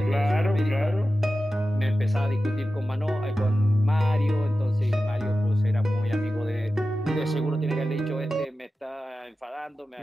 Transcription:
0.00 1.51 G#2 medium
0.00 0.58 D#4 medium
0.00 0.30 F#4 medium
0.00 1.52 B4 loud
0.30 3.07 F#4 soft
0.58 2.44 D#4 medium
1.23 3.37 D#5 loud
1.51 3.36 G#2 medium
2.16 3.34 B4 soft
2.45 4.28 D#4 medium
3.08 3.33 F#4 soft
3.37 5.19 G#2 medium
4.01 5.84 B4 medium
4.29 6.13 D#4 medium
4.93 8.34 D#5 medium
5.21 7.06 G#2 medium
5.85 7.03 B4 medium
6.13 7.07 D#4 medium
6.77 7.03 F#4 medium
7.06 8.45 D#3 medium
7.06 7.98 D#4 soft
7.06 7.70 G4 medium
7.06 7.69 A#4 medium
7.71 8.45 G4 soft
7.71 8.30 B4 medium
7.99 8.45 D#4 medium
8.31 8.45 C#5 medium

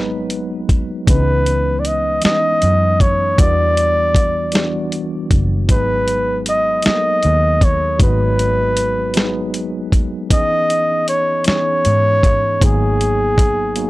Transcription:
0.00 0.70 G#1 medium
0.00 1.09 F#3 medium
0.00 1.06 G#3 medium
0.00 1.07 B3 medium
0.00 0.66 D#4 medium
0.00 1.09 F#4 medium
0.00 0.70 B4 loud
0.30 closed hi-hat soft
0.69 1.04 B1 medium
0.69 kick medium
0.69 closed hi-hat soft
1.05 2.19 C#2 medium
1.05 1.80 E3 medium
1.05 1.80 G#3 medium
1.05 1.81 B3 medium
1.05 1.81 C#4 medium
1.05 1.15 D4 medium
1.05 1.81 B4 loud
1.05 kick loud
1.05 closed hi-hat medium
1.15 1.85 D#4 medium
1.46 closed hi-hat medium
1.80 1.88 D5 medium
1.85 2.24 D#5 loud
1.85 closed hi-hat medium
2.21 2.95 E3 medium
2.21 2.96 G#3 medium
2.21 2.96 B3 medium
2.21 2.97 C#4 medium
2.21 2.97 D#4 medium
2.21 3.03 D#5 loud
2.21 muted fingered electric bass stroke soft
2.21 snare medium
2.21 closed hi-hat medium
2.62 3.35 F#2 medium
2.62 closed hi-hat soft
3.00 3.41 C#5 loud
3.00 kick medium
3.00 closed hi-hat soft
3.37 5.27 E2 medium
3.37 4.11 E3 medium
3.37 4.11 G3 medium
3.37 4.12 B3 medium
3.37 4.12 D4 medium
3.37 4.13 F#4 medium
3.37 5.31 D5 loud
3.37 kick loud
3.37 closed hi-hat medium
3.77 closed hi-hat medium
4.15 kick medium
4.15 closed hi-hat soft
4.52 5.26 E3 medium
4.52 5.27 G3 medium
4.52 5.27 B3 medium
4.52 5.27 D4 medium
4.52 snare medium
4.52 closed hi-hat medium
4.56 5.28 F#4 medium
4.92 closed hi-hat soft
5.31 5.70 F#1 medium
5.31 kick medium
5.31 closed hi-hat soft
5.67 6.81 G#1 medium
5.67 6.41 F#3 medium
5.67 6.42 G#3 medium
5.67 6.42 B3 medium
5.67 6.43 D#4 medium
5.67 6.43 G#4 medium
5.67 6.43 B4 loud
5.67 kick loud
5.67 closed hi-hat medium
6.08 closed hi-hat medium
6.46 6.83 D#5 loud
6.46 closed hi-hat medium
6.82 7.57 F#3 medium
6.82 7.57 A#3 medium
6.82 7.58 B3 medium
6.82 7.58 D#4 medium
6.82 snare medium
6.82 closed hi-hat medium
6.87 6.92 A4 medium
6.87 7.65 D#5 loud
6.87 muted fingered electric bass stroke soft
6.93 7.62 A#4 medium
7.23 8.02 D#2 medium
7.23 closed hi-hat soft
7.61 8.01 C#5 loud
7.61 kick medium
7.61 closed hi-hat soft
7.98 9.94 G#1 medium
7.98 8.72 F#3 medium
7.98 8.73 G#3 medium
7.98 8.73 B3 medium
7.98 8.73 D#4 medium
7.98 8.74 F#4 medium
7.98 kick loud
7.98 closed hi-hat medium
8.03 9.90 B4 loud
8.39 closed hi-hat medium
8.77 closed hi-hat medium
9.13 9.88 F#3 medium
9.13 9.88 G#3 medium
9.13 9.89 B3 medium
9.13 9.89 D#4 medium
9.13 9.89 G#4 medium
9.13 snare medium
9.13 closed hi-hat medium
9.54 closed hi-hat soft
9.92 10.32 B1 medium
9.92 kick medium
9.92 closed hi-hat soft
10.29 11.43 C#2 medium
10.29 11.03 E3 medium
10.29 11.04 B3 medium
10.29 11.04 C#4 medium
10.29 11.05 D#4 medium
10.29 11.05 G#4 medium
10.29 11.04 D#5 loud
10.29 kick loud
10.29 closed hi-hat medium
10.70 closed hi-hat medium
11.08 11.44 C#5 loud
11.08 closed hi-hat medium
11.44 12.19 E3 medium
11.44 12.19 B3 medium
11.44 12.20 C#4 medium
11.44 12.20 D#4 medium
11.44 12.65 C#5 loud
11.44 muted fingered electric bass stroke soft
11.44 snare medium
11.44 closed hi-hat medium
11.48 12.20 G#4 medium
11.85 12.58 G#2 medium
11.85 closed hi-hat soft
12.23 kick medium
12.23 closed hi-hat soft
12.60 13.89 G#1 medium
12.60 13.34 F#3 medium
12.60 13.34 A#3 medium
12.60 13.35 B3 medium
12.60 13.35 D#4 medium
12.60 13.89 G#4 loud
12.60 13.36 G#4 medium
12.60 kick loud
12.60 closed hi-hat medium
13.01 closed hi-hat medium
13.38 kick medium
13.38 closed hi-hat medium
13.76 13.89 F#3 medium
13.76 13.89 A#3 medium
13.76 13.89 B3 medium
13.76 13.89 D#4 medium
13.76 13.89 F#4 medium
13.76 closed hi-hat medium

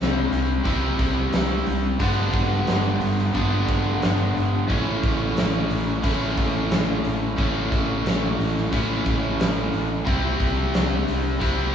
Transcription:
0.00 0.26 C2 medium
0.00 0.63 C3 medium
0.00 0.65 G3 medium
0.00 0.64 C4 medium
0.00 0.64 E4 medium
0.30 0.59 C2 medium
0.30 open hi-hat soft
0.64 0.94 C2 medium
0.64 1.97 C3 medium
0.64 1.98 G3 medium
0.64 1.98 C4 medium
0.64 1.99 E4 medium
0.64 kick medium
0.64 open hi-hat medium
0.99 1.27 C2 medium
0.99 kick medium
0.99 open hi-hat soft
1.32 1.61 C2 medium
1.32 snare loud
1.32 open hi-hat medium
1.66 1.95 C2 medium
1.66 open hi-hat soft
1.99 2.28 G1 medium
1.99 3.32 G2 medium
1.99 3.33 D3 medium
1.99 3.33 G3 medium
1.99 3.33 B3 medium
1.99 3.33 D4 medium
1.99 kick medium
1.99 open hi-hat medium
2.33 2.62 G1 medium
2.33 kick medium
2.33 open hi-hat soft
2.67 2.96 G1 medium
2.67 snare medium
2.67 open hi-hat medium
3.01 3.30 G1 medium
3.01 open hi-hat soft
3.19 snare soft
3.33 3.63 G1 medium
3.33 4.67 G2 medium
3.33 4.67 D3 medium
3.33 4.67 G3 medium
3.33 4.68 B3 medium
3.33 4.68 D4 medium
3.33 kick medium
3.33 open hi-hat medium
3.68 3.97 G1 medium
3.68 kick medium
3.68 open hi-hat soft
4.02 4.31 G1 medium
4.02 snare loud
4.02 open hi-hat medium
4.35 4.64 G1 medium
4.35 open hi-hat soft
4.68 4.98 A1 medium
4.68 6.02 A2 medium
4.68 6.02 E3 medium
4.68 6.03 A3 medium
4.68 6.04 C#4 medium
4.68 6.05 E4 medium
4.68 kick medium
4.68 open hi-hat soft
5.03 5.31 A1 medium
5.03 kick medium
5.03 open hi-hat soft
5.37 5.65 A1 medium
5.37 snare loud
5.37 open hi-hat medium
5.70 5.98 A1 medium
5.70 open hi-hat soft
6.02 6.32 A1 medium
6.02 7.35 A2 medium
6.02 7.37 E3 medium
6.02 7.36 A3 medium
6.02 7.37 C#4 medium
6.02 7.39 E4 medium
6.02 kick medium
6.02 open hi-hat medium
6.37 6.66 A1 medium
6.37 kick medium
6.37 open hi-hat soft
6.71 6.99 A1 medium
6.71 snare loud
6.71 open hi-hat medium
7.05 7.33 A1 medium
7.05 open hi-hat soft
7.36 7.66 A1 medium
7.36 8.70 A2 medium
7.36 8.72 E3 medium
7.36 8.70 A3 medium
7.36 8.71 C#4 medium
7.36 8.73 E4 medium
7.36 kick medium
7.36 open hi-hat medium
7.72 8.00 A1 medium
7.72 kick medium
7.72 open hi-hat soft
8.06 8.34 A1 medium
8.06 snare loud
8.06 open hi-hat medium
8.39 8.67 A1 medium
8.39 open hi-hat soft
8.57 snare soft
8.71 9.01 A1 medium
8.71 10.04 A2 medium
8.71 10.04 E3 medium
8.71 10.05 A3 medium
8.71 10.06 C#4 medium
8.71 10.05 E4 medium
8.71 kick medium
8.71 open hi-hat medium
9.06 9.34 A1 medium
9.06 kick medium
9.06 open hi-hat soft
9.39 9.68 A1 medium
9.39 snare loud
9.39 open hi-hat medium
9.73 10.02 A1 medium
9.73 open hi-hat soft
10.05 10.35 C2 medium
10.05 11.38 C3 medium
10.05 11.40 G3 medium
10.05 11.39 C4 loud
10.05 11.40 E4 medium
10.05 kick medium
10.05 open hi-hat soft
10.40 10.68 C2 medium
10.40 kick medium
10.40 open hi-hat soft
10.74 11.03 C2 medium
10.74 snare loud
10.74 open hi-hat medium
11.08 11.36 C2 medium
11.08 open hi-hat soft
11.40 11.70 C2 medium
11.40 11.74 C3 medium
11.40 11.74 G3 medium
11.40 11.74 C4 medium
11.40 11.74 E4 medium
11.40 kick medium
11.40 open hi-hat medium

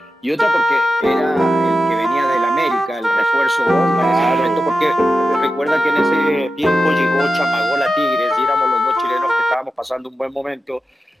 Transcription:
0.39 1.00 A#4 loud
1.03 1.34 G3 medium
1.03 1.34 C4 medium
1.03 1.36 F4 medium
1.03 1.19 G4 medium
1.03 1.36 A4 medium
1.35 1.86 F3 medium
1.35 1.85 G3 medium
1.35 1.86 C4 medium
1.35 2.05 E4 medium
1.35 1.86 A#4 medium
2.04 2.71 F4 loud
2.70 2.84 G4 medium
3.03 3.70 A#4 medium
3.66 4.84 F3 medium
3.66 4.84 G3 medium
3.66 4.84 C4 medium
3.66 4.02 G4 medium
3.66 4.84 A#4 medium
4.02 4.69 E4 medium
4.68 5.35 F4 medium
4.98 5.92 G3 medium
4.98 5.93 C4 medium
4.98 5.93 F4 medium
4.98 5.93 A4 medium
5.34 5.48 A4 medium
5.67 6.28 A#4 medium
5.97 6.39 G#3 medium
5.97 6.39 C#4 medium
5.97 6.39 F#4 medium
5.97 6.39 A#4 medium
6.63 7.57 F3 medium
6.63 7.57 C4 medium
6.63 7.58 D#4 medium
6.63 7.58 F#4 medium
6.63 7.58 A4 medium
6.63 7.20 C5 loud
7.19 7.86 F5 loud
7.85 8.31 D#5 medium
8.30 8.97 A4 medium
8.96 9.29 F4 medium
9.29 9.54 A#4 medium

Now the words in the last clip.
y otra porque era el que venía del América, el refuerzo bomba claro. en ese momento, porque recuerda que en ese tiempo llegó Chamagol a Tigres y éramos los dos chilenos que estábamos pasando un buen momento.